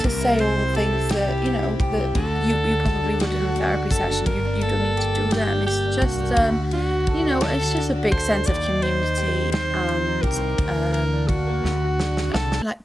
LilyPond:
<<
  \new Staff \with { instrumentName = "Alto saxophone" } { \time 6/8 \key g \minor \tempo 4. = 57 bes'8 c''8 a'8 g'4 r8 | a'4. fis'4 a'8 | bes'8 a'4 g'8 g'8 fis'8~ | fis'8 fis'4 a'8 r8 c''8 |
d''8 c''4 c''4 bes'8~ | bes'8 ais'8 fis'4. a'8 | }
  \new Staff \with { instrumentName = "Steel-string acoustic guitar" } { \time 6/8 \key g \minor <c g c' e' g'>8 <g c' e' g'>16 <c' e' g'>8 <c' e' g'>16 <c g c' e' g'>8 <g c' e' g'>16 <c' e' g'>8 <c' e' g'>16 | <d a d' fis' a'>8 <a d' fis'>16 <d' fis' a'>8 <d' fis' a'>16 <d a d' fis' a'>8 <a d' fis' a'>16 <d' fis' a'>8 <d' fis' a'>16 | r2. | r2. |
r2. | r2. | }
  \new Staff \with { instrumentName = "Clean electric guitar" } { \time 6/8 \key g \minor c16 e'16 c'16 e'16 g'16 c'16 c16 e'16 c'16 e'16 g'16 c'16 | d16 fis'16 d'16 fis'16 a'16 d'16 d16 fis'16 d'16 fis'16 a'16 d'16 | g,16 d'16 bes16 d'16 g'16 bes16 g,16 d'16 bes16 d'8 bes16 | d16 fis'16 d'16 fis'16 a'16 d'16 d16 fis'16 d'16 fis'16 a'16 d'16 |
ees16 ees'16 c'16 ees'16 g'16 c'16 ees16 ees'16 c'16 ees'16 g'16 c'16 | d16 d'16 ais16 d'8 ais16 d16 fis'16 d'16 fis'16 a'16 d'16 | }
  \new Staff \with { instrumentName = "Fretless electric bass" } { \clef bass \time 6/8 \key g \minor c,2~ c,8 c,8 | d,2~ d,8 fis,,8 | g,,2~ g,,8 c,8 | d,2~ d,8 d,8 |
ees,2~ ees,8 c,8 | d,4. d,4 c,8 | }
  \new DrumStaff \with { instrumentName = "Drums" } \drummode { \time 6/8 <bd cymr>8 cymr8 cymr8 <cymr sn>8 cymr8 <bd cymr>8 | <bd cymr>8 cymr8 <bd cymr sn>8 <cymr sn>8 cymr8 <bd cymr>8 | <bd cymr>8 cymr8 cymr8 <cymr sn>8 cymr8 <bd cymr>8 | <bd cymr>8 cymr8 <bd cymr>8 <cymr sn>8 cymr8 <bd cymr>8 |
<bd cymr>8 cymr8 cymr8 <cymr sn>8 cymr8 <bd cymr>8 | <bd cymr>8 cymr8 <bd cymr>8 sn8 sn16 sn16 sn16 sn16 | }
>>